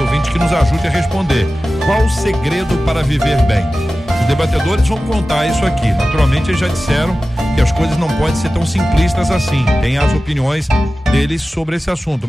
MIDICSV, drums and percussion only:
0, 0, Header, 1, 4, 480
1, 0, Start_track
1, 0, Tempo, 698487
1, 887, Time_signature, 4, 2, 24, 8
1, 7892, End_track
2, 0, Start_track
2, 0, Title_t, "Pandeiro"
2, 53, Note_on_c, 9, 54, 34
2, 121, Note_off_c, 9, 54, 0
2, 164, Note_on_c, 9, 54, 53
2, 233, Note_off_c, 9, 54, 0
2, 280, Note_on_c, 9, 54, 63
2, 348, Note_off_c, 9, 54, 0
2, 412, Note_on_c, 9, 54, 78
2, 481, Note_off_c, 9, 54, 0
2, 538, Note_on_c, 9, 54, 37
2, 606, Note_off_c, 9, 54, 0
2, 649, Note_on_c, 9, 54, 55
2, 717, Note_off_c, 9, 54, 0
2, 764, Note_on_c, 9, 54, 72
2, 833, Note_off_c, 9, 54, 0
2, 895, Note_on_c, 9, 54, 77
2, 964, Note_off_c, 9, 54, 0
2, 1017, Note_on_c, 9, 54, 34
2, 1085, Note_off_c, 9, 54, 0
2, 1128, Note_on_c, 9, 54, 62
2, 1197, Note_off_c, 9, 54, 0
2, 1246, Note_on_c, 9, 54, 57
2, 1315, Note_off_c, 9, 54, 0
2, 1371, Note_on_c, 9, 54, 77
2, 1440, Note_off_c, 9, 54, 0
2, 1495, Note_on_c, 9, 54, 30
2, 1564, Note_off_c, 9, 54, 0
2, 1605, Note_on_c, 9, 54, 54
2, 1673, Note_off_c, 9, 54, 0
2, 1720, Note_on_c, 9, 54, 64
2, 1789, Note_off_c, 9, 54, 0
2, 1849, Note_on_c, 9, 54, 78
2, 1917, Note_off_c, 9, 54, 0
2, 1975, Note_on_c, 9, 54, 35
2, 2044, Note_off_c, 9, 54, 0
2, 2082, Note_on_c, 9, 54, 53
2, 2151, Note_off_c, 9, 54, 0
2, 2197, Note_on_c, 9, 54, 62
2, 2266, Note_off_c, 9, 54, 0
2, 2326, Note_on_c, 9, 54, 76
2, 2395, Note_off_c, 9, 54, 0
2, 2451, Note_on_c, 9, 54, 37
2, 2520, Note_off_c, 9, 54, 0
2, 2558, Note_on_c, 9, 54, 53
2, 2627, Note_off_c, 9, 54, 0
2, 2674, Note_on_c, 9, 54, 68
2, 2743, Note_off_c, 9, 54, 0
2, 2805, Note_on_c, 9, 54, 71
2, 2874, Note_off_c, 9, 54, 0
2, 2930, Note_on_c, 9, 54, 33
2, 2998, Note_off_c, 9, 54, 0
2, 3039, Note_on_c, 9, 54, 61
2, 3108, Note_off_c, 9, 54, 0
2, 3153, Note_on_c, 9, 54, 58
2, 3222, Note_off_c, 9, 54, 0
2, 3284, Note_on_c, 9, 54, 78
2, 3353, Note_off_c, 9, 54, 0
2, 3410, Note_on_c, 9, 54, 30
2, 3479, Note_off_c, 9, 54, 0
2, 3520, Note_on_c, 9, 54, 65
2, 3588, Note_off_c, 9, 54, 0
2, 3637, Note_on_c, 9, 54, 64
2, 3706, Note_off_c, 9, 54, 0
2, 3769, Note_on_c, 9, 54, 85
2, 3838, Note_off_c, 9, 54, 0
2, 3893, Note_on_c, 9, 54, 34
2, 3962, Note_off_c, 9, 54, 0
2, 4002, Note_on_c, 9, 54, 50
2, 4071, Note_off_c, 9, 54, 0
2, 4120, Note_on_c, 9, 54, 68
2, 4189, Note_off_c, 9, 54, 0
2, 4248, Note_on_c, 9, 54, 83
2, 4317, Note_off_c, 9, 54, 0
2, 4376, Note_on_c, 9, 54, 35
2, 4444, Note_off_c, 9, 54, 0
2, 4489, Note_on_c, 9, 54, 53
2, 4558, Note_off_c, 9, 54, 0
2, 4600, Note_on_c, 9, 54, 73
2, 4669, Note_off_c, 9, 54, 0
2, 4727, Note_on_c, 9, 54, 73
2, 4796, Note_off_c, 9, 54, 0
2, 4852, Note_on_c, 9, 54, 33
2, 4921, Note_off_c, 9, 54, 0
2, 4964, Note_on_c, 9, 54, 60
2, 5033, Note_off_c, 9, 54, 0
2, 5077, Note_on_c, 9, 54, 61
2, 5146, Note_off_c, 9, 54, 0
2, 5210, Note_on_c, 9, 54, 70
2, 5279, Note_off_c, 9, 54, 0
2, 5335, Note_on_c, 9, 54, 36
2, 5404, Note_off_c, 9, 54, 0
2, 5443, Note_on_c, 9, 54, 60
2, 5512, Note_off_c, 9, 54, 0
2, 5559, Note_on_c, 9, 54, 69
2, 5628, Note_off_c, 9, 54, 0
2, 5691, Note_on_c, 9, 54, 90
2, 5760, Note_off_c, 9, 54, 0
2, 5813, Note_on_c, 9, 54, 35
2, 5882, Note_off_c, 9, 54, 0
2, 5921, Note_on_c, 9, 54, 56
2, 5989, Note_off_c, 9, 54, 0
2, 6034, Note_on_c, 9, 54, 59
2, 6103, Note_off_c, 9, 54, 0
2, 6163, Note_on_c, 9, 54, 77
2, 6232, Note_off_c, 9, 54, 0
2, 6287, Note_on_c, 9, 54, 35
2, 6356, Note_off_c, 9, 54, 0
2, 6402, Note_on_c, 9, 54, 54
2, 6471, Note_off_c, 9, 54, 0
2, 6514, Note_on_c, 9, 54, 70
2, 6583, Note_off_c, 9, 54, 0
2, 7892, End_track
3, 0, Start_track
3, 0, Title_t, "Tamborim"
3, 53, Note_on_c, 9, 60, 75
3, 121, Note_off_c, 9, 60, 0
3, 164, Note_on_c, 9, 60, 74
3, 233, Note_off_c, 9, 60, 0
3, 412, Note_on_c, 9, 60, 74
3, 481, Note_off_c, 9, 60, 0
3, 538, Note_on_c, 9, 60, 81
3, 606, Note_off_c, 9, 60, 0
3, 764, Note_on_c, 9, 60, 77
3, 833, Note_off_c, 9, 60, 0
3, 895, Note_on_c, 9, 60, 78
3, 964, Note_off_c, 9, 60, 0
3, 1128, Note_on_c, 9, 60, 82
3, 1197, Note_off_c, 9, 60, 0
3, 1246, Note_on_c, 9, 60, 70
3, 1315, Note_off_c, 9, 60, 0
3, 1495, Note_on_c, 9, 60, 75
3, 1564, Note_off_c, 9, 60, 0
3, 1605, Note_on_c, 9, 60, 84
3, 1673, Note_off_c, 9, 60, 0
3, 1975, Note_on_c, 9, 60, 79
3, 2044, Note_off_c, 9, 60, 0
3, 2082, Note_on_c, 9, 60, 64
3, 2151, Note_off_c, 9, 60, 0
3, 2326, Note_on_c, 9, 60, 83
3, 2395, Note_off_c, 9, 60, 0
3, 2451, Note_on_c, 9, 60, 87
3, 2520, Note_off_c, 9, 60, 0
3, 2674, Note_on_c, 9, 60, 77
3, 2743, Note_off_c, 9, 60, 0
3, 2805, Note_on_c, 9, 60, 78
3, 2874, Note_off_c, 9, 60, 0
3, 3039, Note_on_c, 9, 60, 77
3, 3108, Note_off_c, 9, 60, 0
3, 3153, Note_on_c, 9, 60, 76
3, 3222, Note_off_c, 9, 60, 0
3, 3410, Note_on_c, 9, 60, 77
3, 3479, Note_off_c, 9, 60, 0
3, 3520, Note_on_c, 9, 60, 82
3, 3588, Note_off_c, 9, 60, 0
3, 3893, Note_on_c, 9, 60, 82
3, 3962, Note_off_c, 9, 60, 0
3, 4002, Note_on_c, 9, 60, 71
3, 4071, Note_off_c, 9, 60, 0
3, 4248, Note_on_c, 9, 60, 83
3, 4317, Note_off_c, 9, 60, 0
3, 4376, Note_on_c, 9, 60, 85
3, 4444, Note_off_c, 9, 60, 0
3, 4600, Note_on_c, 9, 60, 78
3, 4669, Note_off_c, 9, 60, 0
3, 4727, Note_on_c, 9, 60, 74
3, 4796, Note_off_c, 9, 60, 0
3, 4964, Note_on_c, 9, 60, 78
3, 5033, Note_off_c, 9, 60, 0
3, 5077, Note_on_c, 9, 60, 75
3, 5146, Note_off_c, 9, 60, 0
3, 5335, Note_on_c, 9, 60, 81
3, 5404, Note_off_c, 9, 60, 0
3, 5443, Note_on_c, 9, 60, 88
3, 5512, Note_off_c, 9, 60, 0
3, 5813, Note_on_c, 9, 60, 78
3, 5882, Note_off_c, 9, 60, 0
3, 5921, Note_on_c, 9, 60, 70
3, 5989, Note_off_c, 9, 60, 0
3, 6163, Note_on_c, 9, 60, 78
3, 6232, Note_off_c, 9, 60, 0
3, 6287, Note_on_c, 9, 60, 81
3, 6356, Note_off_c, 9, 60, 0
3, 6514, Note_on_c, 9, 60, 85
3, 6583, Note_off_c, 9, 60, 0
3, 7892, End_track
4, 0, Start_track
4, 0, Title_t, "Drums"
4, 53, Note_on_c, 9, 82, 34
4, 121, Note_off_c, 9, 82, 0
4, 280, Note_on_c, 9, 82, 77
4, 348, Note_off_c, 9, 82, 0
4, 412, Note_on_c, 9, 82, 69
4, 412, Note_on_c, 9, 87, 92
4, 481, Note_off_c, 9, 82, 0
4, 481, Note_off_c, 9, 87, 0
4, 538, Note_on_c, 9, 82, 33
4, 606, Note_off_c, 9, 82, 0
4, 649, Note_on_c, 9, 82, 67
4, 717, Note_off_c, 9, 82, 0
4, 764, Note_on_c, 9, 82, 83
4, 833, Note_off_c, 9, 82, 0
4, 895, Note_on_c, 9, 82, 85
4, 895, Note_on_c, 9, 87, 56
4, 964, Note_off_c, 9, 82, 0
4, 964, Note_off_c, 9, 87, 0
4, 1017, Note_on_c, 9, 82, 35
4, 1085, Note_off_c, 9, 82, 0
4, 1246, Note_on_c, 9, 82, 71
4, 1315, Note_off_c, 9, 82, 0
4, 1371, Note_on_c, 9, 82, 78
4, 1371, Note_on_c, 9, 87, 91
4, 1440, Note_off_c, 9, 82, 0
4, 1440, Note_off_c, 9, 87, 0
4, 1495, Note_on_c, 9, 82, 34
4, 1564, Note_off_c, 9, 82, 0
4, 1605, Note_on_c, 9, 87, 71
4, 1673, Note_off_c, 9, 87, 0
4, 1720, Note_on_c, 9, 82, 76
4, 1789, Note_off_c, 9, 82, 0
4, 1849, Note_on_c, 9, 82, 91
4, 1849, Note_on_c, 9, 87, 61
4, 1917, Note_off_c, 9, 82, 0
4, 1917, Note_off_c, 9, 87, 0
4, 1975, Note_on_c, 9, 82, 34
4, 2044, Note_off_c, 9, 82, 0
4, 2082, Note_on_c, 9, 82, 68
4, 2151, Note_off_c, 9, 82, 0
4, 2197, Note_on_c, 9, 82, 74
4, 2266, Note_off_c, 9, 82, 0
4, 2326, Note_on_c, 9, 82, 78
4, 2326, Note_on_c, 9, 87, 84
4, 2395, Note_off_c, 9, 82, 0
4, 2395, Note_off_c, 9, 87, 0
4, 2451, Note_on_c, 9, 82, 37
4, 2520, Note_off_c, 9, 82, 0
4, 2674, Note_on_c, 9, 82, 76
4, 2743, Note_off_c, 9, 82, 0
4, 2805, Note_on_c, 9, 82, 83
4, 2805, Note_on_c, 9, 87, 55
4, 2874, Note_off_c, 9, 82, 0
4, 2874, Note_off_c, 9, 87, 0
4, 2930, Note_on_c, 9, 82, 36
4, 2998, Note_off_c, 9, 82, 0
4, 3153, Note_on_c, 9, 82, 79
4, 3222, Note_off_c, 9, 82, 0
4, 3284, Note_on_c, 9, 82, 69
4, 3284, Note_on_c, 9, 87, 94
4, 3353, Note_off_c, 9, 82, 0
4, 3353, Note_off_c, 9, 87, 0
4, 3410, Note_on_c, 9, 82, 32
4, 3479, Note_off_c, 9, 82, 0
4, 3520, Note_on_c, 9, 87, 66
4, 3588, Note_off_c, 9, 87, 0
4, 3637, Note_on_c, 9, 82, 82
4, 3706, Note_off_c, 9, 82, 0
4, 3769, Note_on_c, 9, 82, 90
4, 3769, Note_on_c, 9, 87, 63
4, 3838, Note_off_c, 9, 82, 0
4, 3838, Note_off_c, 9, 87, 0
4, 3893, Note_on_c, 9, 82, 36
4, 3962, Note_off_c, 9, 82, 0
4, 4120, Note_on_c, 9, 82, 73
4, 4189, Note_off_c, 9, 82, 0
4, 4248, Note_on_c, 9, 82, 79
4, 4248, Note_on_c, 9, 87, 97
4, 4317, Note_off_c, 9, 82, 0
4, 4317, Note_off_c, 9, 87, 0
4, 4376, Note_on_c, 9, 82, 35
4, 4444, Note_off_c, 9, 82, 0
4, 4489, Note_on_c, 9, 82, 66
4, 4558, Note_off_c, 9, 82, 0
4, 4600, Note_on_c, 9, 82, 86
4, 4669, Note_off_c, 9, 82, 0
4, 4727, Note_on_c, 9, 82, 76
4, 4727, Note_on_c, 9, 87, 55
4, 4796, Note_off_c, 9, 82, 0
4, 4796, Note_off_c, 9, 87, 0
4, 4852, Note_on_c, 9, 82, 35
4, 4921, Note_off_c, 9, 82, 0
4, 4964, Note_on_c, 9, 82, 72
4, 5033, Note_off_c, 9, 82, 0
4, 5077, Note_on_c, 9, 82, 83
4, 5146, Note_off_c, 9, 82, 0
4, 5210, Note_on_c, 9, 82, 79
4, 5210, Note_on_c, 9, 87, 83
4, 5279, Note_off_c, 9, 82, 0
4, 5279, Note_off_c, 9, 87, 0
4, 5335, Note_on_c, 9, 82, 34
4, 5404, Note_off_c, 9, 82, 0
4, 5559, Note_on_c, 9, 82, 82
4, 5628, Note_off_c, 9, 82, 0
4, 5691, Note_on_c, 9, 82, 91
4, 5691, Note_on_c, 9, 87, 66
4, 5760, Note_off_c, 9, 82, 0
4, 5760, Note_off_c, 9, 87, 0
4, 5813, Note_on_c, 9, 82, 32
4, 5882, Note_off_c, 9, 82, 0
4, 6034, Note_on_c, 9, 82, 67
4, 6103, Note_off_c, 9, 82, 0
4, 6163, Note_on_c, 9, 82, 74
4, 6163, Note_on_c, 9, 87, 93
4, 6232, Note_off_c, 9, 82, 0
4, 6232, Note_off_c, 9, 87, 0
4, 6287, Note_on_c, 9, 82, 34
4, 6356, Note_off_c, 9, 82, 0
4, 6402, Note_on_c, 9, 82, 70
4, 6471, Note_off_c, 9, 82, 0
4, 6514, Note_on_c, 9, 82, 84
4, 6583, Note_off_c, 9, 82, 0
4, 6647, Note_on_c, 9, 87, 94
4, 6716, Note_off_c, 9, 87, 0
4, 6881, Note_on_c, 9, 87, 90
4, 6949, Note_off_c, 9, 87, 0
4, 7360, Note_on_c, 9, 87, 97
4, 7429, Note_off_c, 9, 87, 0
4, 7604, Note_on_c, 9, 87, 96
4, 7672, Note_off_c, 9, 87, 0
4, 7892, End_track
0, 0, End_of_file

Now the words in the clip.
ouvinte, que nos ajude a responder. Qual o segredo para viver bem? Os debatedores vão contar isso aqui. Naturalmente, eles já disseram que as coisas não podem ser tão simplistas assim. Tem as opiniões deles sobre esse assunto.